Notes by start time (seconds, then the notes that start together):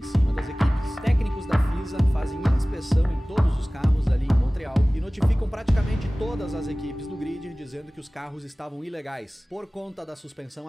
Already playing: D4 G4 A5
0.05 closed hi-hat, cabasa
0.15 kick, closed hi-hat, cabasa
0.38 finger snap, open hi-hat, cabasa
0.51 closed hi-hat, cabasa
0.61 kick, clap
0.84 open hi-hat, cabasa
0.97 finger snap, closed hi-hat, cabasa
1.07 kick, closed hi-hat, cabasa
1.21 cabasa
1.30 open hi-hat, cabasa
1.44 closed hi-hat, cabasa
1.53 kick, clap
1.67 closed hi-hat
1.76 open hi-hat, cabasa
1.90 closed hi-hat, cabasa
1.99 kick
2.22 finger snap, open hi-hat, cabasa
2.36 closed hi-hat, cabasa
2.45 kick, clap
2.69 open hi-hat, cabasa
2.82 closed hi-hat, cabasa
2.92 kick
3.05 finger snap, cabasa
3.15 open hi-hat, cabasa
3.28 closed hi-hat, cabasa
3.38 kick, clap
3.51 closed hi-hat
3.61 open hi-hat, cabasa
3.74 closed hi-hat, cabasa
3.84 kick
3.98 cabasa
4.07 finger snap, kick, open hi-hat
4.20 closed hi-hat, cabasa
4.30 kick, clap
4.44 cabasa
4.53 open hi-hat, cabasa
4.66 finger snap, cabasa
4.76 kick
4.90 cabasa
4.99 open hi-hat, cabasa
5.13 closed hi-hat, cabasa
5.22 kick, clap
5.36 closed hi-hat, cabasa
5.45 open hi-hat, cabasa
5.59 closed hi-hat, cabasa
5.68 G1 D4, kick, impact
5.77 G4
5.84 G5